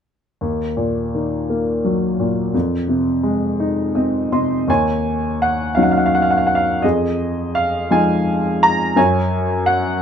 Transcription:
0.41 D#2
0.77 A#2
1.15 D#3
1.50 A#3
1.84 F#3
2.20 A#2
2.54 F2
2.88 C3
3.23 G#3
3.60 D#4
3.95 C4 D#5
4.32 C3 D#5 C6
4.68 D#2 C#5 G#5
5.42 F#5
5.75 F#3 C#4 D#4 F5
5.83 F#5
5.91 F5
5.98 F#5
6.06 F5
6.15 F#5
6.22 F5
6.31 F#5
6.38 F5
6.47 F#5
6.55 F5
6.82 F2 G#4 D#5
7.55 F5
7.91 F3 G#3 D#4 G#5
8.63 A#5
8.96 F#2 C#5 G#5
9.66 F#5

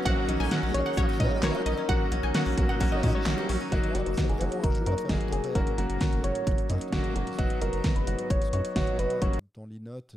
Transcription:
Already playing: C#4 D#4
0.05 A#1 F#3 A#3 C#4 F#4 F#5, kick, closed hi-hat
0.29 A#1 F#3 A#3 C#4 D#4, closed hi-hat
0.40 A#1 D#4 G#5
0.51 F#3 A#3 C#4 F#4 F#5, snare, closed hi-hat
0.63 A#1 C#4
0.74 A#1 F#3 A#3 C#4 G#4 C#5, closed hi-hat
0.86 D#4 F#5
0.97 A#1 F#3 A#3 C#4 F#4 C#5, kick, closed hi-hat
1.09 D#4
1.20 A#2 F#3 A#3 C#4 F#4 D#5, kick, closed hi-hat
1.43 A#1 F#3 A#3 C#4 F#4 A#4 C#5, snare, clap, closed hi-hat
1.55 D#4
1.66 A#1 F#3 A#3 C#4 D#4 A#4 D#5, closed hi-hat
1.77 C#4
1.89 A#1 F#3 A#3 C#4 F#4 F#5, kick, closed hi-hat
2.12 A#1 F#3 A#3 C#4 F#4, closed hi-hat
2.23 A#1 D#4 G#5
2.34 F#3 A#3 C#4 F#4 F#5, snare, closed hi-hat
2.46 A#1 C#4
2.58 A#1 F#3 A#3 C#4 F#4, kick, closed hi-hat
2.69 D#4 F#5
2.80 A#1 F#3 A#3 C#4 F#4, kick, closed hi-hat
2.92 D#4 D#5
3.03 A#2 F#3 A#3 C#4 F#4, kick, closed hi-hat
3.15 C#5
3.26 A#1 F#3 A#3 C#4 F#4, snare, clap, closed hi-hat
3.38 D#4
3.49 A#1 F#3 A#3 C#4 F#4, open hi-hat
3.61 C#4
3.72 F#1 F#3 A#3 D#4 F#4, kick, closed hi-hat
3.84 closed hi-hat
3.95 F#1 F#3 A#3 D#4 F#4, closed hi-hat
4.06 F#1, closed hi-hat
4.17 F#3 A#3 D#4 F#4, kick, snare, closed hi-hat
4.29 F#1 G#4, closed hi-hat
4.41 F#1 F#3 A#3 D#4 F#4, closed hi-hat
4.52 closed hi-hat
4.64 F#1 F#3 A#3 D#4 F#4 A#4, kick, closed hi-hat
4.75 closed hi-hat
4.86 F#2 F#3 A#3 D#4 F#4 A#4, closed hi-hat
4.98 closed hi-hat
5.09 F#1 F#3 A#3 D#4 G#4, kick, snare, closed hi-hat
5.21 closed hi-hat
5.32 F#1 F#3 A#3 D#4 F#4 G#4, closed hi-hat
5.44 closed hi-hat
5.55 F#1 F#3 A#3 C#4 F#4 A#4, kick, closed hi-hat
5.67 closed hi-hat
5.78 F#1 F#3 A#3 C#4 F#4 A#4, closed hi-hat
5.90 F#1, closed hi-hat
6.01 F#3 A#3 C#4 F#4, kick, snare, closed hi-hat
6.13 F#1, closed hi-hat
6.24 F#1 F#3 A#3 C#4 F#4 C#5, closed hi-hat
6.35 closed hi-hat
6.47 F#1 F#3 A#3 C#4 F#4, kick, closed hi-hat
6.58 closed hi-hat
6.70 F#2 F#3 A#3 C#4 D#4, closed hi-hat
6.81 closed hi-hat
6.92 F#1 F#3 A#3 C#4 F#4, kick, snare, closed hi-hat
7.04 closed hi-hat
7.16 F#1 F#3 A#3 C#4 F#4, closed hi-hat
7.27 closed hi-hat
7.39 F#1 F#3 B3 D#4 F#4, kick, closed hi-hat
7.50 closed hi-hat
7.61 F#1 F#3 B3 D#4 F#4 A#4, closed hi-hat
7.73 F#1, closed hi-hat
7.84 F#3 B3 D#4 F#4, kick, snare, closed hi-hat
7.96 F#1 B4, closed hi-hat
8.07 F#1 F#3 B3 D#4 F#4, closed hi-hat
8.19 closed hi-hat
8.30 F#1 F#3 B3 D#4 F#4 C#5, kick, closed hi-hat
8.42 closed hi-hat
8.53 F#2 F#3 B3 D#4 F#4 C#5, closed hi-hat
8.65 closed hi-hat
8.76 F#1 F#3 B3 D#4 F#4, kick, snare, closed hi-hat
8.87 closed hi-hat
8.99 F#1 F#3 B3 D#4 F#4 B4, closed hi-hat
9.10 closed hi-hat
9.22 F#1 F#3 A#3 C#4 F#4 C#5, kick, closed hi-hat
9.33 closed hi-hat

